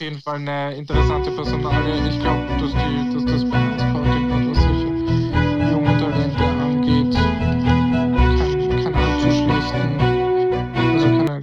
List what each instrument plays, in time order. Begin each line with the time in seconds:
0.92 double bass section B1, cello section B2, french horn section F#4, violin section F#4 B4, viola section B4, taiko
1.45 double bass section B1, cello section B2, violin section B4 D5, viola section B4
1.71 double bass section B1, cello section B2, french horn section D4, violin section F#4 B4, viola section B4, taiko
1.97 double bass section B1, cello section B2, viola section B4, violin section D5 F#5
2.23 double bass section B1, cello section B2, violin section F#4 B4, viola section B4
2.48 double bass section B1, cello section B2, french horn section C#4, viola section B4, violin section D5 F#5
2.72 double bass section B1, cello section B2, french horn section B3, violin section F#4 B4, viola section B4
3.26 double bass section B1, cello section B2, violin section B4 D5, viola section B4
3.50 double bass section B1, cello section B2, french horn section A3, violin section F#4 B4, viola section B4
3.75 double bass section B1, cello section B2, french horn section B3, viola section B4, violin section D5 F#5
4.04 double bass section B1, cello section B2, violin section F#4 B4, viola section B4
4.30 double bass section B1, cello section B2, viola section B4, violin section D5 F#5
4.53 cello section E2, french horn section E4, violin section G#4 B4, viola section B4, taiko
4.57 double bass section E1
5.07 double bass section E1, cello section E2, viola section B4, violin section B4 E5
5.30 double bass section E1, french horn section D4, violin section G#4 B4
5.34 cello section E2, viola section B4
5.58 double bass section E1, cello section E2, viola section B4, violin section E5 G#5
5.85 double bass section E1, cello section E2, violin section G#4 B4, viola section B4
6.09 double bass section E1, cello section E2, french horn section C#4, viola section B4, violin section E5 G#5
6.35 double bass section E1, cello section E2, french horn section B3, violin section G#4 B4, viola section B4
6.88 double bass section E1, cello section E2, viola section B4, violin section B4 E5
7.14 double bass section E1, cello section E2, french horn section A3, violin section G#4 B4, viola section B4
7.40 double bass section E1, cello section E2, french horn section B3, viola section B4, violin section E5 G#5
7.65 double bass section E1, cello section E2, violin section G#4 B4, viola section B4
7.92 double bass section E1, cello section E2, viola section B4, violin section E5 G#5
8.17 double bass section B1, cello section B2, french horn section F#4, violin section F#4 B4, viola section B4, taiko
8.69 double bass section B1, cello section B2, violin section B4 D5, viola section B4
8.94 double bass section B1, cello section B2, french horn section D4, violin section F#4 B4, viola section B4, taiko
9.21 double bass section B1, cello section B2, viola section B4, violin section D5 F#5
9.47 double bass section B1, cello section B2, violin section F#4 B4, viola section B4
9.72 double bass section B1, cello section B2, french horn section C#4, viola section B4, violin section D5 F#5
9.99 double bass section B1, cello section B2, violin section F#4 B4, french horn section F#4, viola section B4
10.51 double bass section B1, cello section B2, violin section B4 D5, viola section B4
10.76 double bass section B1, cello section B2, french horn section E4, violin section F#4 B4, viola section B4
11.01 double bass section B1, cello section B2, viola section B4, violin section D5 F#5